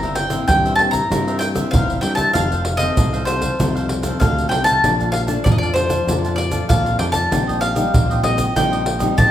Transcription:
Already playing: fingered electric bass G1, nylon-string guitar G2 E3 A#3 C4, mandolin A#5
0.03 cavaquinho A#4 C5 E5, pandeiro, shaker, surdo
0.15 mandolin G5, muted cavaquinho stroke, pandeiro
0.30 nylon-string guitar E3 A#3 C4, cavaquinho A#4 C5 E5, pandeiro, shaker
0.48 nylon-string guitar G2, fingered electric bass G2, cavaquinho E4 A#4 C5 E5, mandolin G5, pandeiro, shaker, surdo
0.65 cavaquinho A#4 C5 E5, pandeiro, shaker
0.76 nylon-string guitar E3 A#3 C4, mandolin A5, pandeiro
0.91 cavaquinho A#4 C5 E5, mandolin A#5, pandeiro, shaker, surdo
1.10 fingered electric bass G2, nylon-string guitar G2 E3 A#3 C4, cavaquinho E4 A#4 C5 E5, pandeiro, shaker, surdo
1.27 cavaquinho A#4 C5 E5, pandeiro, shaker
1.39 mandolin G5, muted cavaquinho stroke, pandeiro, shaker
1.55 nylon-string guitar E3 A#3 C4, cavaquinho A#4 C5 E5, pandeiro, shaker, surdo
1.71 fingered electric bass G1, nylon-string guitar G2, cavaquinho E4 A#4, mandolin F5, pandeiro, shaker, surdo
1.75 cavaquinho C5 E5
1.90 pandeiro, shaker
2.01 fingered electric bass G2, nylon-string guitar E3 A#3 C4, cavaquinho E4 A#4 C5 E5, mandolin G5, pandeiro
2.15 cavaquinho A#4 C5 E5, mandolin A5, pandeiro, shaker, surdo
2.33 fingered electric bass F1, nylon-string guitar F2 D#3 A3 C4, cavaquinho D#4 A4 C5 F5, mandolin F5, pandeiro, shaker, surdo
2.51 cavaquinho A4 C5 F5, pandeiro, shaker, surdo
2.65 muted cavaquinho stroke, pandeiro
2.77 nylon-string guitar D#3 A3 C4, cavaquinho A4 C5 F5, mandolin D#5, pandeiro, shaker
2.97 fingered electric bass C2, nylon-string guitar C3, cavaquinho D#4 A4 C5 F5, pandeiro, shaker, surdo
3.13 cavaquinho A4 C5 F5, pandeiro, shaker
3.25 nylon-string guitar D#3 A3 C4, mandolin C5, pandeiro, shaker
3.41 cavaquinho A4 C5 F5, pandeiro, shaker, surdo
3.59 fingered electric bass C2, nylon-string guitar F2 D#3 A3 C4, cavaquinho D#4 A4 C5 F5, pandeiro, shaker, surdo
3.75 cavaquinho A4 C5 F5, pandeiro, shaker
3.89 muted cavaquinho stroke, pandeiro
4.02 nylon-string guitar D#3 A3 C4, cavaquinho A4 C5 F5, pandeiro, shaker, surdo
4.20 fingered electric bass D2, nylon-string guitar C3, cavaquinho D#4 A4 C5 F5, mandolin F5, pandeiro, shaker, surdo
4.38 pandeiro, shaker
4.49 fingered electric bass C2, nylon-string guitar D#3 A3 C4, cavaquinho D#4 A4 C5 F5, mandolin G5, pandeiro
4.64 cavaquinho A4 C5 F5, mandolin A5, pandeiro, shaker, surdo
4.83 fingered electric bass A#1, nylon-string guitar A#2 F3 A3 D4, cavaquinho A#4 D5 F5 A5, pandeiro, shaker, surdo
5.00 cavaquinho D5 F5 A5, pandeiro, shaker, surdo
5.12 mandolin F5, muted cavaquinho stroke, pandeiro
5.27 nylon-string guitar F3 A3 D4, cavaquinho D5 F5 A5, pandeiro, shaker
5.44 nylon-string guitar F2, fingered electric bass F2, cavaquinho A#4 D5 F5 A5, mandolin D5, pandeiro, shaker, surdo
5.52 mandolin D#5
5.58 mandolin D5, cavaquinho A5
5.63 cavaquinho D5 F5, pandeiro, shaker
5.74 nylon-string guitar F3 A3 D4, mandolin C5, pandeiro, shaker
5.89 cavaquinho D5 F5 A5, pandeiro, shaker, surdo
6.07 fingered electric bass F2, nylon-string guitar A#2 F3 A3 D4, cavaquinho A#4 D5 F5 A5, pandeiro, shaker, surdo
6.24 cavaquinho D5 F5 A5, pandeiro, shaker
6.36 mandolin D5, muted cavaquinho stroke, pandeiro
6.51 nylon-string guitar F3 A3 D4, cavaquinho D5 F5 A5, pandeiro, shaker, surdo
6.69 fingered electric bass A#1, nylon-string guitar F2, cavaquinho A#4 D5 F5 A5, mandolin F5, pandeiro, shaker, surdo
6.86 pandeiro, shaker
6.99 fingered electric bass F2, nylon-string guitar F3 A3 D4, cavaquinho A#4 D5 F5 A5, mandolin G5, pandeiro
7.12 cavaquinho D5 F5 A5, mandolin A5, pandeiro, shaker, surdo
7.31 fingered electric bass A#1, nylon-string guitar A#2 G3 C4 D#4, cavaquinho D#4 G4 C5 D#5, pandeiro, shaker, surdo
7.47 cavaquinho G4 C5 D#5, pandeiro, shaker, surdo
7.61 mandolin F5, muted cavaquinho stroke, pandeiro
7.74 nylon-string guitar G3 C4 D#4, cavaquinho G4 C5 D#5, pandeiro, shaker
7.93 fingered electric bass A#1, nylon-string guitar A#2, cavaquinho D#4 G4 C5 D#5, pandeiro, shaker, surdo
8.10 cavaquinho G4 C5 D#5, pandeiro, shaker
8.24 nylon-string guitar G3 C4 D#4, mandolin D#5, pandeiro
8.37 cavaquinho G4 C5 D#5, pandeiro, shaker, surdo
8.56 fingered electric bass A#1, nylon-string guitar A#2 G3 C4 D#4, cavaquinho D#4 G4 C5 D#5, mandolin G5, pandeiro, shaker, surdo
8.72 cavaquinho G4 C5 D#5, pandeiro, shaker
8.85 muted cavaquinho stroke, pandeiro
8.99 nylon-string guitar G3 C4 D#4, cavaquinho G4 C5 D#5, pandeiro, shaker, surdo
9.17 fingered electric bass A#1, cavaquinho D#4 G4 C5 D#5, mandolin A5, pandeiro, shaker, surdo

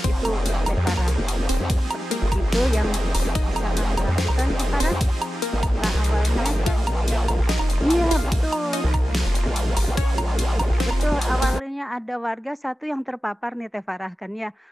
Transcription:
0.04 wobble bass F1, supersaw synth F3 C4 D#4 G4 G#4, synth pluck C4 C5, kick, closed hi-hat, ride
0.25 closed hi-hat, low woodblock
0.46 closed hi-hat, ride
0.66 wobble bass F1, closed hi-hat, low woodblock
0.77 wobble bass F2
0.87 synth pluck A#3 A#4, snare, closed hi-hat, ride
0.97 wobble bass C2, low woodblock
1.08 closed hi-hat
1.18 wobble bass F1
1.28 closed hi-hat, ride
1.49 wobble bass D#1, synth pluck C4 C5, open hi-hat
1.59 wobble bass F2
1.70 kick, closed hi-hat, ride
1.91 closed hi-hat, low woodblock
2.11 synth pluck A#3 A#4, closed hi-hat, ride
2.22 wobble bass G1
2.32 kick, closed hi-hat, low woodblock
2.52 snare, closed hi-hat, ride
2.63 wobble bass C2
2.73 closed hi-hat
2.84 wobble bass F1
2.94 closed hi-hat, ride
3.15 wobble bass D#1, open hi-hat, low woodblock
3.25 wobble bass F1
3.35 wobble bass F1, synth pluck D#4 D#5, kick, closed hi-hat, ride
3.56 closed hi-hat, low woodblock
3.77 closed hi-hat, ride
3.97 wobble bass F1, closed hi-hat, low woodblock
4.08 wobble bass F2
4.18 synth pluck C4 C5, snare, closed hi-hat, ride
4.28 wobble bass C2, low woodblock
4.39 closed hi-hat
4.49 wobble bass F1
4.60 closed hi-hat, ride
4.80 wobble bass D#1, synth pluck C4 C5, open hi-hat
4.90 wobble bass F2
5.01 kick, closed hi-hat, ride
5.22 closed hi-hat, low woodblock
5.42 synth pluck A#3 A#4, closed hi-hat, ride
5.53 wobble bass G#1
5.63 kick, closed hi-hat, low woodblock
5.84 snare, closed hi-hat, ride
5.94 wobble bass C2
6.04 closed hi-hat
6.25 closed hi-hat, ride
6.35 wobble bass G1
6.46 open hi-hat, low woodblock
6.66 wobble bass A#1, supersaw synth A#3 F4, synth pluck F4 F5, kick, closed hi-hat, ride
6.87 closed hi-hat, low woodblock
7.08 closed hi-hat, ride
7.28 wobble bass A#1, closed hi-hat, low woodblock
7.39 wobble bass A#1
7.49 synth pluck D#4 D#5, snare, closed hi-hat, ride
7.59 wobble bass F1, low woodblock
7.70 closed hi-hat
7.80 wobble bass A#1
7.90 closed hi-hat, ride
8.11 wobble bass G#1, synth pluck F4 F5, open hi-hat
8.22 wobble bass A#1
8.32 kick, closed hi-hat, ride
8.53 closed hi-hat, low woodblock
8.73 synth pluck D#4 D#5, closed hi-hat, ride
8.84 wobble bass C2
8.94 kick, closed hi-hat, low woodblock
9.15 snare, closed hi-hat, ride
9.25 wobble bass F1
9.35 closed hi-hat
9.46 wobble bass A#1
9.56 closed hi-hat, ride
9.77 wobble bass G#1, open hi-hat, low woodblock
9.87 wobble bass A#1
9.97 wobble bass A#1, supersaw synth G#3, synth pluck C#4 C#5, kick, closed hi-hat, ride
10.18 closed hi-hat, low woodblock
10.39 closed hi-hat, ride
10.59 wobble bass A#1, closed hi-hat, low woodblock
10.70 wobble bass A#1
10.80 synth pluck C4 C5, snare, closed hi-hat, ride
10.91 wobble bass F1, low woodblock
11.01 closed hi-hat
11.11 wobble bass A#1
11.21 closed hi-hat, ride
11.42 wobble bass G#1, synth pluck A#3 A#4, open hi-hat
11.53 wobble bass A#1

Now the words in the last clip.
Itu uh, Teh Farah. Seperti begitu yang bisa kami lakukan Teh Farah. Nah awalnya Jadi saling bantu ya Bu. Iya betul. Masyarakatnya sendiri. Betul awalnya ada warga satu yang terpapar nih Teh Farah kan ya